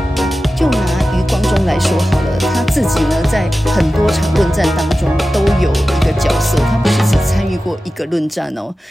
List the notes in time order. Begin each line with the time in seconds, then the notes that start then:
Already playing: C#2
0.16 C#4 F#4 A#4, closed hi-hat
0.31 closed hi-hat
0.44 B1, kick, closed hi-hat, cowbell
0.59 D#4 F#4 B4
0.72 D#4 F#4 B4, cross-stick, closed hi-hat, cowbell
0.87 closed hi-hat
1.00 B1 D#4 F#4 B4, kick, closed hi-hat, cowbell
1.28 closed hi-hat
1.43 D#4 F#4 B4, closed hi-hat
1.56 F#2, kick, closed hi-hat, cowbell
1.70 D#4 F#4 B4
1.84 D#4 F#4 C#5, cross-stick, closed hi-hat, cowbell
1.99 closed hi-hat
2.12 D#4 F#4 A#4, kick, closed hi-hat, cowbell
2.40 D#4 F#4 B4, closed hi-hat
2.54 closed hi-hat
2.68 G#1, kick, closed hi-hat, cowbell
2.84 D#4 G#4 B4
2.95 D#4 G#4 B4, cross-stick, closed hi-hat, cowbell
3.10 closed hi-hat
3.24 G#1 D#4 G#4 B4, kick, closed hi-hat, cowbell
3.52 closed hi-hat
3.65 D#4 G#4 B4, closed hi-hat
3.80 D#2, kick, closed hi-hat, cowbell
3.93 D#4 G#4 C#5
4.07 D#4 G#4 C#5, cross-stick, closed hi-hat, cowbell
4.22 closed hi-hat
4.35 D#4 G#4 B4, kick, closed hi-hat, cowbell
4.64 D#4 G#4 A#4, closed hi-hat
4.78 closed hi-hat
4.91 C#2, kick, closed hi-hat, cowbell
5.06 F4 G#4 C#5
5.19 F4 G#4 C#5, cross-stick, closed hi-hat, cowbell
5.34 closed hi-hat
5.47 C#2 F4 G#4 C#5, kick, closed hi-hat, cowbell
5.74 closed hi-hat
5.88 F4 G#4 C#5, cross-stick, closed hi-hat
6.02 G#1, kick, cross-stick, closed hi-hat, cowbell
6.17 F4 G#4 C#5
6.29 F4 G#4 B4, cross-stick, closed hi-hat, cowbell
6.44 closed hi-hat
6.57 A#2 F4 G#4 A#4, kick, closed hi-hat, cowbell
6.85 G#2 F4 G#4 C#5, snare
6.99 floor tom
7.13 F#1 F#4 A#4 C#5, kick, cowbell